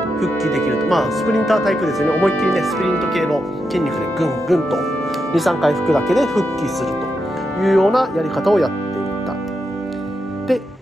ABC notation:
X:1
M:3/4
L:1/8
Q:1/4=67
K:G
V:1 name="Trumpet"
B2 c2 d2 | B z c2 d2 | B3 c A2 | G4 z2 |]
V:2 name="Trumpet"
F2 F2 G2 | A z A2 A2 | G2 G2 D2 | D4- D z |]
V:3 name="French horn"
A,2 A,2 B,2 | A, z A, B, C2 | B,2 C2 C2 | B,4- B, z |]
V:4 name="Trombone" clef=bass
D,2 D,2 D,2 | E, z E,2 D,2 | D,2 E,2 F,2 | G,4- G, z |]
V:5 name="Tuba" clef=bass
D,,2 F,,,2 G,,,2 | G,,,3 z F,,,2 | G,,,2 C,,2 D,,2 | G,,4- G,, z |]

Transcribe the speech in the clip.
復帰できると。まあスプリンタータイプですね。思いっきりねスプリント系の筋肉でぐんぐんと 23回吹くだけで復帰すると いうようなやり方をやっていた。で